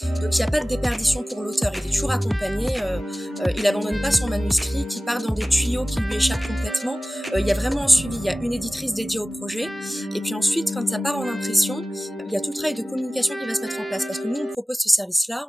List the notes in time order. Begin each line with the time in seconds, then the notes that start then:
Already playing: C4 G4 D5 D#5
0.02 D#2
0.15 shaker
0.24 D2
0.38 shaker
0.48 G1 G3, kick
0.61 cross-stick
0.84 kick, shaker
0.93 clap
0.98 D4
1.30 shaker
1.53 shaker
1.62 G1, kick
1.76 A#4, cross-stick, clap, shaker
1.99 shaker
2.08 G2
2.22 shaker
2.31 G1 G4, kick
2.67 kick, cross-stick, shaker
2.77 clap
3.13 shaker
3.36 shaker
3.45 kick
3.59 clap, shaker
3.82 shaker
3.90 G1 C5
4.05 shaker
4.14 C2 C4, kick
4.27 cross-stick
4.50 kick, shaker
4.58 D5, clap
4.96 shaker
5.11 D#5
5.19 shaker
5.28 C2, kick
5.42 cross-stick, clap, shaker
5.65 shaker
5.74 G1
5.88 shaker
5.97 C2 G4, kick
6.11 cross-stick, shaker
6.33 F4, kick, cross-stick, shaker
6.43 clap
6.57 shaker
6.65 G4
6.79 G4, shaker
7.03 shaker
7.26 clap, shaker
7.34 A#1
7.48 shaker
7.71 G1, cross-stick, shaker
7.80 G3, impact
7.94 shaker
8.00 D4 G4
8.17 shaker
8.63 shaker
8.86 A#4, shaker
9.09 shaker
9.31 shaker
9.54 shaker
9.63 G4
9.77 shaker
10.00 shaker
10.46 shaker
10.69 shaker
10.92 shaker
11.14 shaker
11.23 C5
11.37 shaker
11.46 C4
11.60 shaker
11.83 shaker
12.19 D#5
12.29 D5, shaker
12.52 shaker
12.75 shaker
12.98 shaker
13.20 shaker
13.30 G4
13.44 shaker
13.66 F4, shaker
13.98 G4
14.12 G4, shaker
14.35 shaker